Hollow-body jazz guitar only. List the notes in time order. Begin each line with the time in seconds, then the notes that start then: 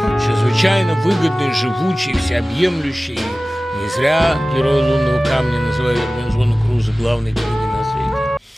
0.03 A3
0.07 C#4 F#4
2.15 C#4 F#4
4.23 D3 F#4 A4
5.97 F#4 A4